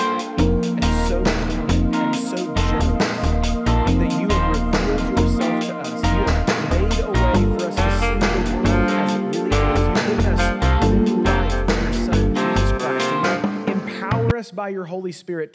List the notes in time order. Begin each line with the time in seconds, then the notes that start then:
Already playing: G3 A#3 D4 F4 A4 C5 F5 G5
0.19 closed hi-hat
0.37 F1 F3 A#3 C4 D#4 A#4 D#5 F5 C6, closed hi-hat
0.63 closed hi-hat
0.82 D#1 D#4 F4 A#4, closed hi-hat
1.05 closed hi-hat
1.25 snare, closed hi-hat
1.50 closed hi-hat
1.67 F1 F3 A#3 C4 D#4, muted clean electric guitar stroke, closed hi-hat
1.93 D#4 F4 A#4, closed hi-hat
2.13 closed hi-hat
2.36 closed hi-hat
2.56 F1 D#4 F4 A4, closed hi-hat
2.79 D#1, closed hi-hat
3.00 snare, closed hi-hat
3.23 D#1, closed hi-hat
3.43 muted clean electric guitar stroke, closed hi-hat
3.66 A#1 D#4 F4 A4, closed hi-hat
3.85 F1 F3 A#3 C4 D#4, closed hi-hat
4.10 closed hi-hat
4.29 D#1 D#4 F4 C5, closed hi-hat
4.54 closed hi-hat
4.73 snare, closed hi-hat
4.98 closed hi-hat
5.16 F1 F3 A#3 C4 D#4 A#4, muted clean electric guitar stroke, closed hi-hat
5.40 D#4 F4 G4, closed hi-hat
5.61 closed hi-hat
5.84 closed hi-hat
6.03 F1 D#4 F4 A#4, closed hi-hat
6.26 D#1, snare, closed hi-hat
6.47 snare, closed hi-hat
6.71 D#1, closed hi-hat
6.91 muted clean electric guitar stroke, closed hi-hat
7.14 A#1 D#4 F4 A#4, closed hi-hat
7.32 G1 G3 A#3 D4 F4 G4 A4 A5, closed hi-hat
7.59 closed hi-hat
7.77 F1 G3 A#3 F4 A4, closed hi-hat
8.01 A#3, closed hi-hat
8.21 A#3, snare, closed hi-hat
8.46 closed hi-hat
8.63 G1 F3 G3 A#3 D4 F4 A4, muted clean electric guitar stroke, closed hi-hat
8.88 A#3 F4 A4, closed hi-hat
9.08 closed hi-hat
9.33 closed hi-hat
9.51 G1 D3 A#3 F4 G4, closed hi-hat
9.75 F1, closed hi-hat
9.95 snare, closed hi-hat
10.18 F1, closed hi-hat
10.38 F3, muted clean electric guitar stroke, closed hi-hat
10.62 C2 F3 A#3 F4 A4, closed hi-hat
10.81 G1 G3 A#3 D4 F4 A4, closed hi-hat
11.06 closed hi-hat
11.25 F1 C3 A#3 F4 A4, closed hi-hat
11.49 C3, closed hi-hat
11.68 snare, closed hi-hat
11.93 closed hi-hat
12.12 G1 G3 A#3 D4 F4 A4, muted clean electric guitar stroke, closed hi-hat
12.36 C3 A#3 F4 A4, closed hi-hat
12.56 G1, closed hi-hat
12.79 C3, closed hi-hat
12.99 A#3 F4 C5, closed hi-hat
13.23 F3, snare, closed hi-hat
13.44 high tom
13.67 high tom
14.11 mid tom